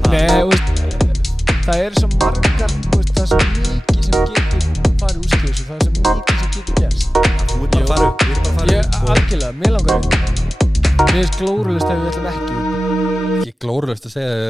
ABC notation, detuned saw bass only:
X:1
M:4/4
L:1/16
Q:"Swing 16ths" 1/4=125
K:Ebm
V:1 name="Detuned saw bass" clef=bass
E,,, E,,,2 z2 E,,2 E,,,4 E,,,2 z3 | z E,,,2 E,,, D,,3 E,,,2 z2 E,,,4 z | E,,, E,,,2 z2 E,,2 E,,,4 E,,,2 z3 | z E,,,2 z4 E,,,4 E,,,2 E,,,2 E,,, |
E,,, E,,,2 z2 E,,2 E,,,4 E,,,2 z3 | z E,,,2 E,,,2 E,,,2 z2 D,,3 z4 | z16 |]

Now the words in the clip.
Nei, veist, eh, það er svo margar veist, það er svo mikið sem getur farið úrskeiðis og það er svo mikið sem getur gerst. Já, þú ert bara upp, þið eru bara og, algjörlega, mér langar upp. Mér er glórulust ef við ætlum ekki upp Ekki glórulegt að segja